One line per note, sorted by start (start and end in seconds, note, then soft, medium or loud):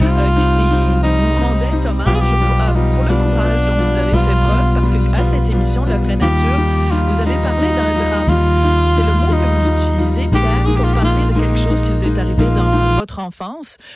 0.00 2.02 C2 loud
0.00 0.40 D#3 medium
0.00 0.27 G3 medium
0.00 0.27 C4 medium
0.00 0.17 C4 medium
0.00 0.35 D#4 medium
0.00 0.27 D#4 medium
0.00 1.00 F4 loud
0.19 0.52 C4 medium
0.36 0.62 G3 medium
0.36 0.62 C4 medium
0.36 0.69 D#4 medium
0.36 0.62 D#4 medium
0.53 0.85 C4 medium
0.70 0.96 G3 medium
0.70 0.96 C4 medium
0.70 1.36 D#4 medium
0.70 0.96 D#4 medium
0.87 1.02 C4 medium
1.02 1.30 G3 medium
1.02 1.19 C4 medium
1.02 1.30 C4 medium
1.02 1.76 D#4 loud
1.02 1.30 D#4 medium
1.20 1.53 C4 medium
1.37 1.64 G3 medium
1.37 1.64 C4 medium
1.37 1.71 D#4 medium
1.37 1.65 D#4 medium
1.54 1.88 C4 medium
1.72 1.98 G3 medium
1.72 1.98 C4 medium
1.72 2.13 D#4 medium
1.72 1.98 D#4 medium
1.89 2.13 C4 medium
2.06 4.09 B1 loud
2.06 3.09 F3 medium
2.06 2.32 G3 medium
2.06 2.33 B3 medium
2.06 2.33 F4 loud
2.06 2.16 G4 loud
2.14 2.21 G#4 medium
2.20 2.56 B3 medium
2.20 2.70 G4 loud
2.40 2.67 G3 medium
2.40 2.67 B3 medium
2.40 2.75 D4 medium
2.40 2.67 F4 medium
2.57 2.91 B3 medium
2.68 2.76 F4 medium
2.75 3.01 G3 medium
2.75 3.01 B3 medium
2.75 3.09 D#4 medium
2.75 3.02 F4 medium
2.92 3.26 B3 medium
3.09 4.13 F3 medium
3.09 3.36 G3 medium
3.09 3.35 B3 medium
3.09 4.16 D4 loud
3.09 3.36 F4 medium
3.27 3.61 B3 medium
3.43 3.70 B3 medium
3.43 3.78 D4 medium
3.43 3.70 F4 medium
3.62 3.95 B3 medium
3.78 4.04 G3 medium
3.78 4.05 B3 medium
3.78 4.47 D4 medium
3.78 4.05 F4 medium
3.96 4.30 B3 medium
4.12 6.17 B1 medium
4.12 5.17 F3 medium
4.12 4.39 G3 medium
4.12 4.39 B3 medium
4.12 4.39 F4 loud
4.12 4.91 F4 medium
4.31 4.65 B3 medium
4.47 4.73 G3 medium
4.47 4.74 B3 medium
4.47 4.82 D4 medium
4.47 4.74 F4 medium
4.66 4.99 B3 medium
4.83 5.09 G3 medium
4.83 5.09 B3 medium
4.83 5.51 D4 medium
4.83 5.09 F4 medium
5.00 5.34 B3 medium
5.17 6.21 F3 medium
5.17 5.43 G3 medium
5.17 5.43 B3 medium
5.17 5.44 F4 medium
5.35 5.68 B3 medium
5.52 5.78 G3 medium
5.52 5.78 B3 medium
5.52 5.85 D4 medium
5.52 5.78 F4 medium
5.69 6.03 B3 medium
5.86 6.13 G3 medium
5.86 6.13 B3 medium
5.86 6.28 D4 medium
5.86 6.13 F4 medium
6.04 6.28 B3 medium
6.21 8.24 D#2 medium
6.21 7.25 F3 medium
6.21 6.48 G3 medium
6.21 6.48 D#4 medium
6.21 6.48 F4 medium
6.21 6.92 G4 loud
6.38 6.72 A#3 medium
6.55 6.83 G3 medium
6.55 6.91 D#4 medium
6.55 6.83 D#4 medium
6.55 6.83 F4 medium
6.73 7.08 A#3 medium
6.91 7.17 G3 medium
6.91 7.59 D#4 medium
6.91 7.17 D#4 medium
6.91 7.25 F4 medium
6.91 7.17 F4 medium
7.08 7.42 A#3 medium
7.25 8.29 F3 medium
7.25 7.51 G3 medium
7.25 8.30 D#4 loud
7.25 7.51 D#4 medium
7.25 7.52 F4 medium
7.42 7.77 A#3 medium
7.60 7.86 G3 medium
7.60 7.95 D#4 medium
7.60 7.86 D#4 medium
7.60 7.86 F4 medium
7.77 8.11 A#3 medium
7.95 8.20 G3 medium
7.95 8.63 D#4 medium
7.95 8.20 D#4 medium
7.95 8.20 F4 medium
8.12 8.46 A#3 medium
8.27 10.28 D#2 loud
8.27 9.30 F3 medium
8.27 8.54 G3 medium
8.27 8.54 D#4 medium
8.27 9.34 F4 loud
8.27 8.55 F4 loud
8.46 8.80 A#3 medium
8.63 8.88 G3 medium
8.63 8.97 D#4 medium
8.63 8.89 D#4 medium
8.63 8.89 F4 medium
8.80 9.14 A#3 medium
8.96 9.22 G3 medium
8.96 9.22 D#4 medium
8.96 9.65 D#4 medium
8.96 9.22 F4 medium
9.14 9.48 A#3 medium
9.30 10.33 F3 medium
9.30 9.56 G3 medium
9.30 9.56 D#4 medium
9.30 10.08 D#4 medium
9.30 9.56 F4 loud
9.48 9.82 A#3 medium
9.64 9.90 G3 medium
9.64 9.90 D#4 medium
9.64 9.99 D#4 medium
9.64 9.90 F4 medium
9.83 10.16 A#3 medium
9.98 10.24 G3 medium
9.98 10.24 D#4 medium
9.98 10.66 D#4 medium
9.98 10.24 F4 medium
10.16 10.50 A#3 medium
10.32 12.34 A#1 loud
10.32 11.34 F3 medium
10.32 10.58 G#3 medium
10.32 10.58 A#3 medium
10.32 10.58 D#4 loud
10.32 10.67 G4 loud
10.50 10.83 A#3 medium
10.65 10.92 G#3 medium
10.65 10.93 A#3 medium
10.65 11.00 D#4 medium
10.65 10.93 D#4 medium
10.65 10.77 G#4 medium
10.75 10.86 G4 medium
10.84 11.17 A#3 medium
10.84 10.95 F4 medium
10.94 11.02 G4 medium
11.01 11.27 G#3 medium
11.01 11.27 A#3 medium
11.01 11.70 D#4 medium
11.01 11.27 D#4 medium
11.01 11.28 F4 medium
11.19 11.51 A#3 medium
11.31 11.40 F4 medium
11.35 12.38 F3 medium
11.35 11.61 G#3 medium
11.35 11.61 A#3 medium
11.35 11.61 D#4 medium
11.35 12.06 D#4 medium
11.53 11.87 A#3 medium
11.69 11.95 G#3 medium
11.69 11.96 A#3 medium
11.69 11.96 D#4 medium
11.69 12.05 D#4 medium
11.88 12.21 A#3 medium
12.04 12.30 G#3 medium
12.04 12.30 A#3 medium
12.04 12.30 D#4 medium
12.04 12.72 D#4 medium
12.22 12.54 A#3 medium
12.38 13.00 A#1 loud
12.38 13.00 F3 medium
12.38 12.64 G#3 medium
12.38 12.64 A#3 medium
12.38 12.65 D#4 loud
12.38 13.00 F4 loud
12.55 12.88 A#3 medium
12.72 12.98 G#3 medium
12.72 12.99 A#3 medium
12.72 13.00 D#4 medium
12.72 12.99 D#4 medium
12.89 13.00 A#3 medium